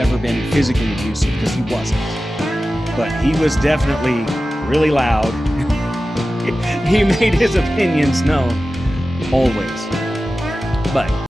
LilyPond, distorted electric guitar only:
\new Staff \with { instrumentName = "Distorted electric guitar" } { \clef bass \time 4/4 \key c \major \tempo 4 = 128 <a, e a>8 <a, e a>8 r8 <a, e a>8 r8 <a, e a>8 r8 <a, e a>8 | \key d \dorian <a, e a>2.~ <a, e a>8 <a, e a>8 | <d a d'>2.~ <d a d'>8 <d a d'>8 | <bes, f bes>2.~ <bes, f bes>8 <bes, f bes>8 |
<f, c f>2.~ <f, c f>8 <f, c f>8 | <a, e a>2.~ <a, e a>8 <a, e a>8 | }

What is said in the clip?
ever been physically abusive because he wasn't. But he was definitely really loud. he made his opinions known always. But